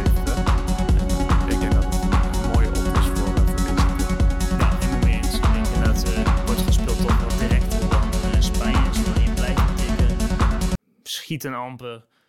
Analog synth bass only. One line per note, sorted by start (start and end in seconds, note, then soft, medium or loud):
0.16 0.23 F#1 medium
0.27 0.33 F#1 loud
0.37 0.44 F#1 loud
0.58 0.64 F#1 medium
0.68 0.75 F#1 loud
0.78 0.85 F#1 medium
0.99 1.06 F#1 medium
1.09 1.16 F#1 loud
1.20 1.26 F#1 medium
1.41 1.47 F#1 medium
1.51 1.57 F#1 loud
1.61 1.68 F#1 medium
1.82 1.88 F#1 medium
1.92 1.99 F#1 loud
2.03 2.09 E1 medium
2.23 2.30 F#1 medium
2.34 2.40 F#1 loud
2.44 2.50 F#1 medium
2.65 2.71 F#1 medium
2.75 2.81 F#1 loud
2.85 2.92 F#1 loud
3.06 3.12 F#1 medium
3.16 3.23 F#1 loud
3.27 3.33 F#1 medium
3.47 3.54 F#1 medium
3.58 3.64 F#1 loud
3.68 3.75 F#1 medium
3.89 3.95 F#1 medium
3.99 4.06 F#1 loud
4.09 4.16 F#1 loud
4.30 4.37 F#1 medium
4.41 4.47 F#1 loud
4.51 4.57 F#1 loud
4.72 4.78 F#1 medium
4.82 4.88 F#1 loud
4.92 4.99 F#1 medium
5.13 5.19 F#1 medium
5.23 5.30 F#1 loud
5.34 5.40 E1 medium
5.54 5.61 F#1 medium
5.65 5.71 F#1 loud
5.75 5.81 G#1 medium
5.96 6.02 F#1 medium
6.06 6.12 F#1 loud
6.16 6.23 F#1 medium
6.37 6.44 F#1 medium
6.47 6.54 F#1 loud
6.58 6.64 F#1 medium
6.78 6.85 F#1 medium
6.89 6.95 F#1 loud
6.99 7.06 F#1 medium
7.20 7.26 F#1 medium
7.30 7.37 F#1 loud
7.41 7.47 F#1 medium
7.61 7.68 F#1 medium
7.72 7.78 F#1 loud
7.82 7.88 F#1 medium
8.03 8.09 F#1 medium
8.13 8.19 F#1 loud
8.23 8.30 F#1 medium
8.44 8.50 F#1 medium
8.54 8.61 F#1 loud
8.65 8.71 E1 loud
8.85 8.92 F#1 medium
8.96 9.02 F#1 loud
9.06 9.12 F#1 medium
9.27 9.33 F#1 medium
9.37 9.44 F#1 loud
9.47 9.54 F#1 medium
9.68 9.75 F#1 medium
9.78 9.85 F#1 loud
9.89 9.95 F#1 medium
10.09 10.16 F#1 medium
10.20 10.26 F#1 loud
10.30 10.37 F#1 loud
10.51 10.57 F#1 medium
10.61 10.68 F#1 loud
10.72 10.75 F#1 medium